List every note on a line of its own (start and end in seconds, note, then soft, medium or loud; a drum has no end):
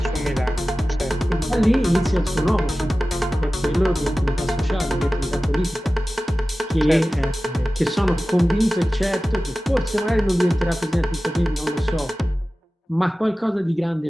0.00 downlifter medium
0.05 0.09 F4 medium
0.05 cross-stick medium
0.15 0.25 F1 loud
0.15 0.20 D#3 medium
0.15 open hi-hat loud
0.26 0.36 F1 medium
0.26 0.31 D#3 medium
0.26 cross-stick medium
0.26 closed hi-hat medium
0.36 0.41 F#3 medium
0.36 kick loud
0.36 closed hi-hat medium
0.47 0.52 F3 medium
0.47 cross-stick medium
0.58 0.68 F1 loud
0.58 0.62 F3 loud
0.58 open hi-hat loud
0.68 0.79 F1 medium
0.68 0.73 F4 medium
0.68 cross-stick medium
0.68 closed hi-hat medium
0.79 0.83 D#3 medium
0.79 kick loud
0.79 closed hi-hat medium
0.89 0.94 D#3 medium
0.89 cross-stick medium
1.00 1.10 F1 loud
1.00 1.04 F#3 medium
1.00 open hi-hat loud
1.11 1.21 F1 medium
1.11 1.15 F3 medium
1.11 cross-stick medium
1.11 closed hi-hat medium
1.21 1.26 F3 loud
1.21 kick loud
1.21 closed hi-hat medium
1.32 1.36 F4 medium
1.32 cross-stick medium
1.42 1.52 F1 loud
1.42 1.47 D#3 medium
1.42 open hi-hat loud
1.53 1.63 F1 medium
1.53 1.57 D#3 medium
1.53 cross-stick medium
1.53 closed hi-hat medium
1.63 1.68 F#3 medium
1.63 kick loud
1.63 closed hi-hat medium
1.74 1.78 F3 medium
1.74 cross-stick medium
1.84 1.95 F1 loud
1.84 1.89 F3 loud
1.84 open hi-hat loud
1.95 2.05 F1 medium
1.95 2.00 F4 medium
1.95 cross-stick medium
1.95 closed hi-hat medium
2.06 2.10 D#3 medium
2.06 kick loud
2.06 closed hi-hat medium
2.16 2.21 D#3 medium
2.16 cross-stick medium
2.27 2.37 F1 loud
2.27 2.31 F#3 medium
2.27 open hi-hat loud
2.37 2.48 F1 medium
2.37 2.42 F3 medium
2.37 cross-stick medium
2.37 closed hi-hat medium
2.48 2.52 F3 loud
2.48 kick loud
2.48 closed hi-hat medium
2.58 2.63 F4 medium
2.58 cross-stick medium
2.69 2.79 F1 loud
2.69 2.73 D#3 medium
2.69 open hi-hat loud
2.80 2.90 F1 medium
2.80 2.84 D#3 medium
2.80 cross-stick medium
2.80 closed hi-hat medium
2.90 2.95 F#3 medium
2.90 kick loud
2.90 closed hi-hat medium
3.01 3.05 F3 medium
3.01 cross-stick medium
3.11 3.21 F1 loud
3.11 3.16 F3 loud
3.11 open hi-hat loud
3.22 3.32 F1 medium
3.22 3.26 F4 medium
3.22 cross-stick medium
3.22 closed hi-hat medium
3.32 3.37 D#3 medium
3.32 kick loud
3.32 closed hi-hat medium
3.43 3.47 D#3 medium
3.43 cross-stick medium
3.53 3.64 F1 loud
3.53 3.58 F#3 medium
3.53 open hi-hat loud
3.64 3.74 F1 medium
3.64 3.69 F3 medium
3.64 cross-stick medium
3.64 closed hi-hat medium
3.74 3.79 F3 loud
3.74 kick loud
3.74 closed hi-hat medium
3.85 3.90 F4 medium
3.85 cross-stick medium
3.96 4.06 F1 loud
3.96 4.00 D#3 medium
3.96 open hi-hat loud
4.06 4.17 F1 medium
4.06 4.11 D#3 medium
4.06 cross-stick medium
4.06 closed hi-hat medium
4.17 4.21 F#3 medium
4.17 kick loud
4.17 closed hi-hat medium
4.27 4.32 F3 medium
4.27 cross-stick medium
4.38 4.48 F1 loud
4.38 4.42 F3 loud
4.38 open hi-hat loud
4.49 4.59 F1 medium
4.49 4.53 F4 medium
4.49 cross-stick medium
4.49 closed hi-hat medium
4.59 4.64 D#3 medium
4.59 kick loud
4.59 closed hi-hat medium
4.70 4.74 D#3 medium
4.70 cross-stick medium
4.80 4.90 F1 loud
4.80 4.87 F4 medium
4.80 open hi-hat loud
4.91 5.01 F1 medium
4.91 4.98 F3 loud
4.91 cross-stick medium
4.91 closed hi-hat medium
5.01 5.04 F4 loud
5.01 kick loud
5.01 closed hi-hat medium
5.12 5.19 F3 medium
5.12 cross-stick medium
5.22 5.33 F1 loud
5.22 5.27 F3 medium
5.22 open hi-hat loud
5.33 5.43 F1 medium
5.33 5.38 F3 medium
5.33 cross-stick medium
5.33 closed hi-hat medium
5.43 kick loud
5.43 closed hi-hat medium
5.54 cross-stick medium
5.65 open hi-hat loud
5.75 cross-stick medium
5.75 closed hi-hat medium
5.86 kick loud
5.86 closed hi-hat medium
5.97 cross-stick medium
6.07 open hi-hat loud
6.18 cross-stick loud
6.18 closed hi-hat medium
6.28 kick loud
6.28 closed hi-hat medium
6.39 cross-stick medium
6.49 open hi-hat loud
6.60 cross-stick loud
6.60 closed hi-hat medium
6.70 kick loud
6.70 closed hi-hat medium
6.81 cross-stick medium
6.91 open hi-hat loud
7.02 cross-stick medium
7.02 closed hi-hat medium
7.13 kick loud
7.13 closed hi-hat medium
7.23 cross-stick loud
7.34 open hi-hat loud
7.44 cross-stick loud
7.44 closed hi-hat medium
7.55 kick loud
7.55 closed hi-hat medium
7.66 cross-stick medium
7.76 open hi-hat loud
7.87 cross-stick loud
7.87 closed hi-hat medium
7.97 kick loud
7.97 closed hi-hat medium
8.08 cross-stick loud
8.18 open hi-hat loud
8.29 cross-stick medium
8.29 closed hi-hat medium
8.39 kick loud
8.39 closed hi-hat medium
8.50 cross-stick medium
8.60 open hi-hat loud
8.71 cross-stick loud
8.71 closed hi-hat medium
8.82 kick loud
8.82 closed hi-hat medium
8.92 cross-stick medium
9.03 open hi-hat loud
9.13 cross-stick loud
9.13 closed hi-hat medium
9.24 kick loud
9.24 closed hi-hat medium
9.35 cross-stick loud
9.45 open hi-hat loud
9.56 cross-stick medium
9.56 closed hi-hat medium
9.66 kick loud
9.66 closed hi-hat medium
9.77 cross-stick loud
9.87 open hi-hat loud
9.98 cross-stick loud
9.98 closed hi-hat medium
10.08 kick loud
10.08 closed hi-hat medium
10.19 cross-stick medium
10.29 open hi-hat loud
10.40 cross-stick loud
10.40 closed hi-hat medium
10.51 kick loud
10.51 closed hi-hat medium
10.61 cross-stick medium
10.72 open hi-hat loud
10.82 cross-stick medium
10.82 closed hi-hat medium
10.93 kick loud
10.93 closed hi-hat medium
11.04 cross-stick medium
11.14 open hi-hat loud
11.25 cross-stick loud
11.25 closed hi-hat medium
11.35 kick loud
11.35 closed hi-hat medium
11.46 cross-stick medium
11.56 open hi-hat loud
11.67 cross-stick loud
11.67 closed hi-hat medium
11.77 kick loud
11.77 closed hi-hat medium
11.88 cross-stick medium
11.98 open hi-hat loud
12.09 cross-stick medium
12.09 closed hi-hat medium
12.20 12.39 F3 medium
12.20 kick loud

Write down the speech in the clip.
su Milano. Certo. E da lì inizia il suo nuovo ciclo, che è quello di attività sociale, di attività politica, che, certo. eh, che sono convinto e certo che forse magari non diventerà Presidente degli Stati Uniti, non lo so, ma qualcosa di grande